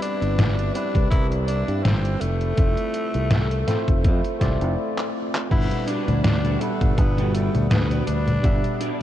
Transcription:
Already playing: tine electric piano G3 B3 C4 E4 B4, ambient pad B4 E5
0.02 tenor saxophone D4, closed hi-hat
0.22 fingered electric bass G1, closed hi-hat
0.39 snare, closed hi-hat
0.59 closed hi-hat
0.74 tine electric piano G3 C4 E4 B4, tenor saxophone D4, closed hi-hat
0.95 fingered electric bass C2, kick, closed hi-hat
1.11 fingered electric bass C2, tenor saxophone E4, kick, closed hi-hat
1.32 closed hi-hat
1.48 tenor saxophone D4, closed hi-hat
1.68 fingered electric bass G2, closed hi-hat
1.84 fingered electric bass G1, tenor saxophone C4, snare, closed hi-hat
2.05 closed hi-hat
2.21 fingered electric bass F1, tenor saxophone A3, ambient pad A4 E6, closed hi-hat
2.41 closed hi-hat
2.57 fingered electric bass F1, tine electric piano A3 C4 E4 F4 E5, kick, closed hi-hat
2.78 closed hi-hat
2.94 closed hi-hat
3.14 fingered electric bass C2, closed hi-hat
3.31 snare, closed hi-hat
3.51 closed hi-hat
3.67 tine electric piano A3 C4 E4 F4 C5, snare, closed hi-hat
3.88 fingered electric bass F1, kick, closed hi-hat
4.05 fingered electric bass F2, kick, closed hi-hat
4.25 closed hi-hat
4.39 fingered electric bass C2, tine electric piano A3 C4 E4 F4 D5, kick, snare, closed hi-hat
4.61 fingered electric bass F1, closed hi-hat
4.98 clap
5.35 clap
5.49 fingered electric bass G1, tine electric piano G3 B3 D4 B4 F#5, ambient pad G3 F#5 B5, tenor saxophone E4, kick, closed hi-hat, crash, high conga
5.71 closed hi-hat, high conga
5.87 clean electric guitar D4 F#4 G4 B4, tenor saxophone D4, closed hi-hat
6.08 fingered electric bass D2, closed hi-hat, high conga
6.23 tenor saxophone D4, muted clean electric guitar stroke, snare, closed hi-hat, high conga
6.43 clean electric guitar D4 F#4 G4 A4, closed hi-hat, high conga
6.60 tine electric piano G3 B3 D4 B4 F#5, tenor saxophone A3, closed hi-hat
6.81 fingered electric bass G1, kick, closed hi-hat, high conga
6.97 fingered electric bass G1, tenor saxophone B3, muted clean electric guitar stroke, kick, closed hi-hat, high conga
7.16 clean electric guitar D4 F#4 G4 A4, closed hi-hat, high conga
7.33 tenor saxophone A3, closed hi-hat
7.54 fingered electric bass D2, closed hi-hat, high conga
7.69 fingered electric bass D2, tenor saxophone B3, snare, closed hi-hat, high conga
7.90 clean electric guitar D4 F#4 G4 D5, closed hi-hat, high conga
8.07 fingered electric bass D2, tenor saxophone D4, closed hi-hat
8.27 muted clean electric guitar stroke, closed hi-hat, high conga
8.42 fingered electric bass G1, tine electric piano G3 B3 D4 E5 F#5, kick, closed hi-hat, high conga
8.64 closed hi-hat, high conga
8.79 clean electric guitar D4 F#4 G4 D5, closed hi-hat

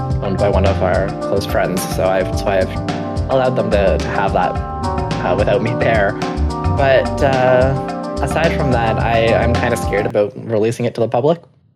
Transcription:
Already playing: upright bass F1, santur G3 A#3 C4 D4
0.10 analog synth pad D#3 A3 F4, kick, shaker
0.24 djembe tone, low woodblock
0.38 santur G3, djembe bass, shaker
0.53 upright bass F2, djembe tone, shaker
0.66 santur C4, snare, djembe slap, low woodblock, shaker
0.93 upright bass D#2, santur D4, kick, shaker
1.08 djembe slap, low woodblock, shaker
1.21 santur D4, shaker
1.37 djembe bass, shaker
1.49 santur D4, kick, djembe slap, low woodblock, shaker
1.64 shaker
1.77 santur C4, snare, shaker
1.91 upright bass F1, kick, djembe slap, low woodblock, shaker
2.05 santur A3, shaker
2.20 upright bass A1, shaker
2.33 upright bass G1, analog synth pad F3 A#3 G4, santur G3, kick, shaker
2.47 djembe tone, low woodblock
2.61 djembe bass, shaker
2.75 upright bass G2, santur D4, djembe tone, shaker
2.88 snare, low woodblock, shaker
3.03 santur C4
3.16 upright bass F1, kick, shaker
3.31 santur C4, djembe slap, low woodblock, shaker
3.45 shaker
3.58 santur D4, shaker
3.72 upright bass D2, low woodblock, shaker
3.86 upright bass D2, santur D4, shaker
4.00 snare, shaker
4.14 santur C4, low woodblock, shaker
4.27 upright bass D2, kick, shaker
4.42 santur C4, shaker
4.55 analog synth pad D#3 A#3 C4 F#4, kick, low woodblock, shaker
4.70 djembe tone
4.82 santur F#3, djembe bass, shaker
4.97 upright bass A1, djembe tone, low woodblock, shaker
5.10 santur C4, snare, shaker
5.38 upright bass C2, santur D4, kick, low woodblock, shaker
5.53 djembe slap, shaker
5.66 santur D4, shaker
5.81 djembe bass, low woodblock, shaker
5.94 santur D4, kick, djembe slap, shaker
6.09 shaker
6.21 santur C4, snare, low woodblock, shaker
6.37 upright bass D2, shaker
6.49 santur A#3, shaker
6.64 upright bass F#2, low woodblock, shaker
6.77 upright bass G1, analog synth pad F3 G4, santur G3, kick, shaker
6.92 djembe tone
7.04 djembe bass, low woodblock, shaker
7.19 upright bass G2, santur D4, djembe tone, shaker
7.33 snare, shaker
7.47 santur C4, low woodblock
7.61 upright bass F1, kick, shaker
7.75 santur C4, djembe slap, shaker
7.88 low woodblock, shaker
8.03 santur D4, shaker
8.16 upright bass D2, shaker
8.31 upright bass D2, santur D4, low woodblock, shaker
8.44 snare, shaker
8.59 santur C4, shaker
8.72 upright bass F1, kick, low woodblock, shaker
8.86 santur C4, shaker
8.99 analog synth pad D#3 A3 F4, kick, shaker
9.14 snare, djembe tone, low woodblock, shaker
9.27 santur G3, djembe bass, shaker
9.41 upright bass F2, djembe tone, shaker
9.55 santur C4, snare, low woodblock, shaker
9.70 shaker
9.83 upright bass D#2, santur D4, kick, shaker
9.97 djembe slap, low woodblock, shaker

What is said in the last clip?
owned by one of our close friends. So I've, so I've allowed them to, to have that uh, without me there. But uh, aside from that, I, I'm kind of scared about releasing it to the public